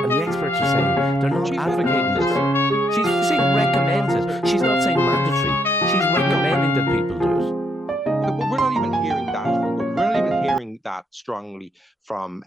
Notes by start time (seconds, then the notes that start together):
Already playing: G#3 G#4
0.09 D#5 D#6
0.27 F3 F4 G4 F5
0.62 C#3 C#4 C#5
0.79 F3 F4 G4
0.96 C#3 C#4 C#5
1.31 F3 F4 A#4
1.65 F3 F4 G#4
1.83 C3 C4 C5 F5
2.18 F3 F4 G#4 C5 C6
2.35 C#3 C#4 C#5
2.54 C#5 C#6
2.70 G#3 G#4 C#5 C#6
2.87 D#5 D#6
3.04 F3 F4 G4 F5
3.38 C#3 C#4 C#5
3.56 F3 F4 G4
3.73 C#3 C#4 C#5
4.08 F3 F4 A#4
4.43 F3 F4 G#4
4.60 C3 C4 C5 F5
4.95 F3 F4 G#4 C5 C6
5.12 C#3 C#4 C#5
5.30 C#5 C#6
5.47 G#3 G#4
5.64 D#5 D#6
5.81 F3 F4 G4
5.99 F5
6.16 C#3 C#4 G4 C#5 G5
6.34 F3 F4 G4
6.51 C#3 C#4 C#5 F5
6.86 F3 F4 A#4
7.20 F3 F4 G#4
7.37 F3 G#3 C4
7.89 D5
8.06 C#3 G#3 D#4 D#5
8.24 G5
8.41 A5
8.58 C6
8.75 G2 F3 A#3 A#5
8.93 G#5
9.10 G5
9.28 F#5
9.44 A#2 F3 C#4 F5
9.63 A#4
9.80 C#5
9.97 F5
10.14 F3 G#3 C4 D#5
10.31 F5
10.48 G#5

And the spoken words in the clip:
And the experts are saying they're not medical advocating this. She's saying No, the recommends it. She's not saying mandatory. She's recommending that people do it. Okay, but we're not even hearing that from government. We're not even hearing that strongly from.